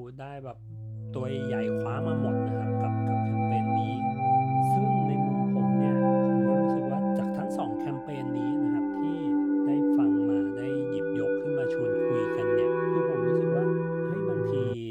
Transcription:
0.26 3.69 A2 medium
0.72 3.71 A3 medium
0.83 3.71 B4 medium
1.62 5.08 C4 medium
1.84 8.51 G5 medium
3.69 7.12 C3 medium
4.31 7.13 G3 medium
4.65 8.51 E4 medium
5.25 7.13 C5 medium
7.11 11.92 D4 medium
8.41 14.74 G4 medium
8.66 14.74 B4 medium
10.54 13.98 E3 medium
11.06 14.74 E4 medium
11.51 13.99 F#4 medium
13.97 14.74 A2 medium
14.24 14.74 A3 medium
14.58 14.74 C4 medium

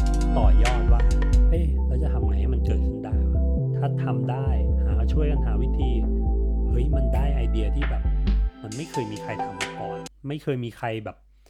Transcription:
0.00 0.42 G1 loud
0.00 1.51 F3 medium
0.00 1.31 B3 medium
0.00 1.52 B3 medium
0.00 1.51 D4 medium
0.00 1.52 F4 medium
0.00 1.52 A4 medium
0.00 0.20 B4 medium
0.00 0.62 F5 loud
0.00 1.52 F5 loud
0.00 1.11 G5 medium
0.06 closed hi-hat medium
0.14 closed hi-hat medium
0.21 1.55 B4 medium
0.21 closed hi-hat medium
0.44 0.87 G1 loud
0.44 kick medium
0.66 clap loud
0.66 closed hi-hat medium
0.88 1.10 F1 loud
0.88 kick loud
1.00 cross-stick medium
1.11 1.32 G1 loud
1.11 closed hi-hat medium
1.22 cross-stick medium
1.32 1.54 G1 loud
1.32 1.55 B3 medium
1.32 kick loud
1.32 closed hi-hat medium
1.55 2.20 C2 loud
1.55 5.10 E3 medium
1.55 8.23 C4 medium
1.55 8.68 C4 medium
1.55 3.33 G4 medium
1.55 5.10 B4 medium
1.55 3.33 B4 medium
1.55 5.10 E5 medium
1.78 2.20 A5 medium
2.23 2.66 C2 loud
2.23 2.86 G5 medium
2.45 clap loud
2.67 2.89 C2 loud
3.12 3.34 C2 loud
3.34 3.56 C2 loud
3.34 5.12 A4 medium
3.34 8.68 A4 medium
3.34 5.10 E5 medium
3.57 4.43 C3 loud
4.24 clap loud
4.46 4.68 C2 loud
4.69 4.90 C2 loud
4.91 5.13 C2 loud
5.13 5.78 A1 loud
5.13 8.24 E3 medium
5.13 8.24 A3 medium
5.13 8.24 G4 medium
5.13 8.68 G5 medium
5.36 5.78 A5 medium
5.81 6.24 A1 loud
5.81 6.44 G5 medium
6.03 clap loud
6.26 6.69 A1 loud
6.70 6.92 A1 loud
6.93 7.14 A1 loud
6.93 7.78 E5 loud
7.15 8.01 A1 loud
7.83 clap loud
8.05 8.26 G1 loud
8.27 kick loud
8.27 snare medium
8.72 10.07 E3 medium
8.72 10.07 C4 medium
8.72 10.07 G4 medium
8.72 10.07 B4 medium
8.72 10.07 E5 medium
8.72 closed hi-hat medium
8.72 crash medium
8.94 9.36 A5 medium
8.94 closed hi-hat medium
9.16 closed hi-hat medium
9.39 10.02 G5 medium
9.61 clap loud
9.61 closed hi-hat medium

